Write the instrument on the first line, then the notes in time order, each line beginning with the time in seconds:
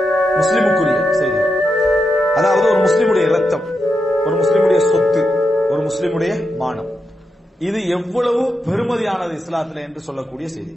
flute section
Already playing: F#4 C#5 D5
1.62 A4 B4
3.78 G#4 A4 C#5